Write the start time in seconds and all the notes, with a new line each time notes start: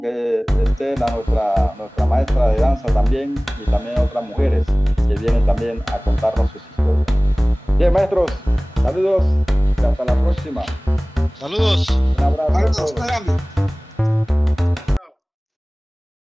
0.48 G1, cajon bass
0.66 cajon slap
0.78 cajon slap
0.97 A#1, cajon bass
1.08 A#1, cajon slap
1.27 A#1
1.38 cajon slap
1.56 C2, cajon bass
1.68 cajon slap
1.98 D2, cajon bass
2.17 cajon slap
2.28 G1, cajon slap
2.58 A#1, cajon bass
2.76 cajon slap
2.88 G1, cajon bass
3.06 cajon slap
3.18 cajon slap
3.36 A#1, cajon bass
3.48 A#1, cajon slap
3.67 A#1
3.78 cajon slap
3.96 C2, cajon bass
4.08 cajon slap
4.38 D2, cajon slap
4.56 cajon slap
4.68 G1, cajon slap
4.86 cajon slap
4.98 A#1, cajon bass
5.16 cajon bass
5.28 G1, cajon bass
5.58 cajon bass
5.76 A#1, cajon slap
5.88 A#1, cajon slap
6.06 A#1
6.18 cajon bass
6.36 C2, cajon bass, cajon slap
6.48 cajon slap
6.78 D2, cajon slap
6.97 cajon slap
7.08 G1, cajon slap
7.38 A#1, cajon bass
7.57 cajon slap
7.68 G1, cajon slap
7.98 cajon bass
8.17 A#1, cajon slap
8.28 A#1, cajon slap
8.47 A#1
8.58 cajon bass
8.76 C2, cajon bass, cajon slap
8.88 cajon bass
9.18 D2, cajon slap
9.37 cajon slap
9.48 G1, cajon slap
9.78 A#1, cajon bass
9.97 cajon slap
10.08 C2, cajon bass
10.38 cajon bass
10.57 D2, cajon slap
10.68 D2, cajon slap
10.87 D2
10.98 cajon bass
11.16 D#2, cajon bass, cajon slap
11.28 cajon slap
11.59 F2, cajon slap
11.77 cajon slap
11.88 C2, cajon slap
12.18 D2, cajon bass
12.37 cajon slap
12.48 D2, cajon slap
12.67 cajon slap
12.78 cajon bass
12.97 F2, cajon bass
13.08 F2, cajon slap
13.28 F2
13.39 cajon bass
13.57 G2, cajon bass
13.68 cajon bass
13.99 A2, cajon slap
14.17 cajon slap
14.28 D2, cajon slap
14.47 cajon slap
14.58 F2, cajon slap
14.77 cajon slap
14.88 G1, cajon bass